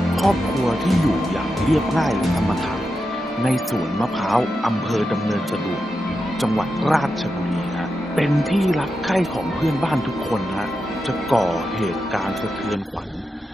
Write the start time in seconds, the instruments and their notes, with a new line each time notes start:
Already playing: fingered electric bass F2, overdriven electric guitar A3, ambient pad C5 F5 A5 D6, lead electric guitar F5
0.07 overdriven electric guitar F3 A3 C4 F4 A4
0.23 fingered electric bass C2, overdriven electric guitar C3 E3 G3 A#3 C4 E4 G4 A#4, ambient pad A#3 E5, lead electric guitar C5, kick, ride
0.56 fingered electric bass C2, overdriven electric guitar G3 A#3 C4 E4 G4 A#4, ride
0.72 overdriven electric guitar G3 C4 E4 A#4
0.89 fingered electric bass C2, overdriven electric guitar C3 E3 G3 A#3 C4 E4 G4 A#4, kick, snare, ride
1.06 overdriven electric guitar A#3 E4 G4
1.23 fingered electric bass C2, muted overdriven electric guitar stroke, ride
1.38 overdriven electric guitar G3 C4 E4 G4 A#4
1.43 overdriven electric guitar A#3
1.57 fingered electric bass C2, kick, ride
1.71 overdriven electric guitar G3 C4 E4 G4 A#4
1.75 overdriven electric guitar A#3
1.89 fingered electric bass C2, overdriven electric guitar G3 C4 E4 A#4, ride
2.23 fingered electric bass F2, overdriven electric guitar C3 E3 G3 A#3 C4 E4 G4 A#4, lead electric guitar A4, kick, snare, ride
2.39 overdriven electric guitar A#3 C4 E4 G4 A#4
2.43 overdriven electric guitar G3
2.56 fingered electric bass C3, overdriven electric guitar G3 A#3 C4 E4 G4 A#4, ride
2.73 overdriven electric guitar G3 A#3 C4 E4 G4 A#4, lead electric guitar C5
2.90 overdriven electric guitar D3 A3 D4 F4, ambient pad F4 C5 E5 D6, lead electric guitar D5
2.94 overdriven electric guitar A4
3.22 overdriven electric guitar A3 D4 F4
4.22 overdriven electric guitar D3 A3 D4 F4, lead electric guitar E5
4.75 lead electric guitar D5
4.88 overdriven electric guitar D3 A3 D4 F4, lead electric guitar D5
5.21 overdriven electric guitar A3 D4 F4
5.41 lead electric guitar C5
5.54 overdriven electric guitar F2 C3 F3 A3 C4 F4 A4, lead electric guitar C5, ambient pad A5 E6
5.88 overdriven electric guitar F3 A3 C4 F4
6.21 lead electric guitar C5
6.87 overdriven electric guitar F2 C3 F3 A3 C4 F4
7.55 overdriven electric guitar F3 A3 C4 F4
7.88 overdriven electric guitar F3 A3 C4 F4
8.20 overdriven electric guitar C3 E3 G3 A#3 E4 G4, ambient pad C5 G5 A#5
8.24 overdriven electric guitar C4 A#4
8.54 overdriven electric guitar A#3 E4 G4
8.88 lead electric guitar A#4
9.53 overdriven electric guitar C3 G3 A#3 E4 G4, lead electric guitar C5
10.19 overdriven electric guitar G3 A#3 E4 G4
10.52 overdriven electric guitar A#3 E4 G4
10.83 overdriven electric guitar C3 E3, lead electric guitar E5
10.87 overdriven electric guitar G3 A#3 C4 E4 G4 A#4
11.19 overdriven electric guitar A#3 E4 G4
11.51 lead electric guitar D5
12.17 overdriven electric guitar C3 G3 A#3 E4 G4, lead electric guitar E5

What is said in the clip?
ครอบครัวที่อยู่อย่างเรียบง่ายและสมถะในสวนมะพร้าวอำเภอดำเนินสะดวกจังหวัดราชบุรีฮะ เป็นที่รักใคร่ของเพื่อนบ้านทุกคนฮะจะก่อเหตุการณ์สะเทือนขวัญ